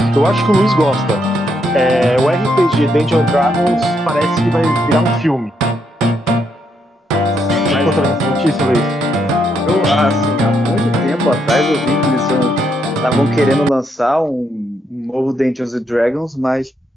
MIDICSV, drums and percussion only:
0, 0, Header, 1, 2, 480
1, 0, Start_track
1, 0, Key_signature, -2, "major"
1, 0, Tempo, 546946
1, 477, Time_signature, 4, 2, 24, 8
1, 12012, End_track
2, 0, Start_track
2, 0, Title_t, "Pandeiro"
2, 118, Note_on_c, 9, 54, 33
2, 206, Note_off_c, 9, 54, 0
2, 221, Note_on_c, 9, 54, 56
2, 309, Note_off_c, 9, 54, 0
2, 331, Note_on_c, 9, 54, 64
2, 419, Note_off_c, 9, 54, 0
2, 471, Note_on_c, 9, 54, 85
2, 559, Note_off_c, 9, 54, 0
2, 601, Note_on_c, 9, 54, 32
2, 689, Note_off_c, 9, 54, 0
2, 705, Note_on_c, 9, 54, 59
2, 793, Note_off_c, 9, 54, 0
2, 817, Note_on_c, 9, 54, 63
2, 905, Note_off_c, 9, 54, 0
2, 958, Note_on_c, 9, 54, 81
2, 1046, Note_off_c, 9, 54, 0
2, 1086, Note_on_c, 9, 54, 35
2, 1174, Note_off_c, 9, 54, 0
2, 1186, Note_on_c, 9, 54, 62
2, 1273, Note_off_c, 9, 54, 0
2, 1296, Note_on_c, 9, 54, 72
2, 1383, Note_off_c, 9, 54, 0
2, 1435, Note_on_c, 9, 54, 72
2, 1522, Note_off_c, 9, 54, 0
2, 1567, Note_on_c, 9, 54, 34
2, 1655, Note_off_c, 9, 54, 0
2, 1665, Note_on_c, 9, 54, 56
2, 1753, Note_off_c, 9, 54, 0
2, 1776, Note_on_c, 9, 54, 64
2, 1864, Note_off_c, 9, 54, 0
2, 1916, Note_on_c, 9, 54, 77
2, 2004, Note_off_c, 9, 54, 0
2, 2043, Note_on_c, 9, 54, 32
2, 2131, Note_off_c, 9, 54, 0
2, 2147, Note_on_c, 9, 54, 55
2, 2235, Note_off_c, 9, 54, 0
2, 2259, Note_on_c, 9, 54, 61
2, 2346, Note_off_c, 9, 54, 0
2, 2397, Note_on_c, 9, 54, 80
2, 2484, Note_off_c, 9, 54, 0
2, 2526, Note_on_c, 9, 54, 33
2, 2613, Note_off_c, 9, 54, 0
2, 2630, Note_on_c, 9, 54, 59
2, 2718, Note_off_c, 9, 54, 0
2, 2737, Note_on_c, 9, 54, 64
2, 2825, Note_off_c, 9, 54, 0
2, 2876, Note_on_c, 9, 54, 86
2, 2964, Note_off_c, 9, 54, 0
2, 3006, Note_on_c, 9, 54, 34
2, 3094, Note_off_c, 9, 54, 0
2, 3109, Note_on_c, 9, 54, 57
2, 3196, Note_off_c, 9, 54, 0
2, 3218, Note_on_c, 9, 54, 67
2, 3305, Note_off_c, 9, 54, 0
2, 3356, Note_on_c, 9, 54, 76
2, 3443, Note_off_c, 9, 54, 0
2, 3486, Note_on_c, 9, 54, 36
2, 3574, Note_off_c, 9, 54, 0
2, 3587, Note_on_c, 9, 54, 55
2, 3674, Note_off_c, 9, 54, 0
2, 3697, Note_on_c, 9, 54, 64
2, 3785, Note_off_c, 9, 54, 0
2, 3833, Note_on_c, 9, 54, 80
2, 3921, Note_off_c, 9, 54, 0
2, 3964, Note_on_c, 9, 54, 31
2, 4051, Note_off_c, 9, 54, 0
2, 4068, Note_on_c, 9, 54, 58
2, 4156, Note_off_c, 9, 54, 0
2, 4175, Note_on_c, 9, 54, 65
2, 4263, Note_off_c, 9, 54, 0
2, 4314, Note_on_c, 9, 54, 99
2, 4401, Note_off_c, 9, 54, 0
2, 4437, Note_on_c, 9, 54, 92
2, 4525, Note_off_c, 9, 54, 0
2, 4921, Note_on_c, 9, 54, 98
2, 5009, Note_off_c, 9, 54, 0
2, 5272, Note_on_c, 9, 54, 91
2, 5360, Note_off_c, 9, 54, 0
2, 5503, Note_on_c, 9, 54, 91
2, 5591, Note_off_c, 9, 54, 0
2, 6235, Note_on_c, 9, 54, 86
2, 6323, Note_off_c, 9, 54, 0
2, 6367, Note_on_c, 9, 54, 34
2, 6454, Note_off_c, 9, 54, 0
2, 6468, Note_on_c, 9, 54, 68
2, 6556, Note_off_c, 9, 54, 0
2, 6579, Note_on_c, 9, 54, 58
2, 6667, Note_off_c, 9, 54, 0
2, 6717, Note_on_c, 9, 54, 86
2, 6805, Note_off_c, 9, 54, 0
2, 6847, Note_on_c, 9, 54, 35
2, 6935, Note_off_c, 9, 54, 0
2, 6950, Note_on_c, 9, 54, 65
2, 7038, Note_off_c, 9, 54, 0
2, 7060, Note_on_c, 9, 54, 62
2, 7147, Note_off_c, 9, 54, 0
2, 7197, Note_on_c, 9, 54, 77
2, 7285, Note_off_c, 9, 54, 0
2, 7330, Note_on_c, 9, 54, 37
2, 7418, Note_off_c, 9, 54, 0
2, 7429, Note_on_c, 9, 54, 67
2, 7516, Note_off_c, 9, 54, 0
2, 7540, Note_on_c, 9, 54, 59
2, 7627, Note_off_c, 9, 54, 0
2, 7677, Note_on_c, 9, 54, 81
2, 7765, Note_off_c, 9, 54, 0
2, 7807, Note_on_c, 9, 54, 35
2, 7895, Note_off_c, 9, 54, 0
2, 7908, Note_on_c, 9, 54, 65
2, 7995, Note_off_c, 9, 54, 0
2, 8016, Note_on_c, 9, 54, 56
2, 8103, Note_off_c, 9, 54, 0
2, 8154, Note_on_c, 9, 54, 89
2, 8242, Note_off_c, 9, 54, 0
2, 8285, Note_on_c, 9, 54, 32
2, 8373, Note_off_c, 9, 54, 0
2, 8386, Note_on_c, 9, 54, 67
2, 8474, Note_off_c, 9, 54, 0
2, 8500, Note_on_c, 9, 54, 55
2, 8588, Note_off_c, 9, 54, 0
2, 8636, Note_on_c, 9, 54, 86
2, 8724, Note_off_c, 9, 54, 0
2, 8764, Note_on_c, 9, 54, 36
2, 8852, Note_off_c, 9, 54, 0
2, 8868, Note_on_c, 9, 54, 72
2, 8956, Note_off_c, 9, 54, 0
2, 8980, Note_on_c, 9, 54, 60
2, 9068, Note_off_c, 9, 54, 0
2, 9119, Note_on_c, 9, 54, 76
2, 9207, Note_off_c, 9, 54, 0
2, 9246, Note_on_c, 9, 54, 33
2, 9333, Note_off_c, 9, 54, 0
2, 9349, Note_on_c, 9, 54, 65
2, 9437, Note_off_c, 9, 54, 0
2, 9459, Note_on_c, 9, 54, 59
2, 9547, Note_off_c, 9, 54, 0
2, 9599, Note_on_c, 9, 54, 88
2, 9687, Note_off_c, 9, 54, 0
2, 9724, Note_on_c, 9, 54, 34
2, 9812, Note_off_c, 9, 54, 0
2, 9829, Note_on_c, 9, 54, 66
2, 9916, Note_off_c, 9, 54, 0
2, 9938, Note_on_c, 9, 54, 54
2, 10026, Note_off_c, 9, 54, 0
2, 10077, Note_on_c, 9, 54, 84
2, 10165, Note_off_c, 9, 54, 0
2, 10206, Note_on_c, 9, 54, 33
2, 10294, Note_off_c, 9, 54, 0
2, 10308, Note_on_c, 9, 54, 68
2, 10395, Note_off_c, 9, 54, 0
2, 10419, Note_on_c, 9, 54, 61
2, 10507, Note_off_c, 9, 54, 0
2, 10557, Note_on_c, 9, 54, 87
2, 10645, Note_off_c, 9, 54, 0
2, 10686, Note_on_c, 9, 54, 37
2, 10774, Note_off_c, 9, 54, 0
2, 10788, Note_on_c, 9, 54, 73
2, 10876, Note_off_c, 9, 54, 0
2, 10900, Note_on_c, 9, 54, 60
2, 10987, Note_off_c, 9, 54, 0
2, 11036, Note_on_c, 9, 54, 77
2, 11123, Note_off_c, 9, 54, 0
2, 11163, Note_on_c, 9, 54, 35
2, 11251, Note_off_c, 9, 54, 0
2, 11261, Note_on_c, 9, 54, 65
2, 11349, Note_off_c, 9, 54, 0
2, 11373, Note_on_c, 9, 54, 61
2, 11460, Note_off_c, 9, 54, 0
2, 11511, Note_on_c, 9, 54, 84
2, 11599, Note_off_c, 9, 54, 0
2, 11638, Note_on_c, 9, 54, 33
2, 11725, Note_off_c, 9, 54, 0
2, 11740, Note_on_c, 9, 54, 70
2, 11827, Note_off_c, 9, 54, 0
2, 11852, Note_on_c, 9, 54, 59
2, 11940, Note_off_c, 9, 54, 0
2, 12012, End_track
0, 0, End_of_file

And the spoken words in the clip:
Eu acho que o Luiz gosta. É, o RPG Dungeons and Dragons parece que vai virar um filme. Nossa, Você ficou sabendo um. dessa notícia, Luiz? Eu, assim, há muito tempo atrás eu vi que eles iam estavam querendo lançar um, um novo Dungeons and Dragons, mas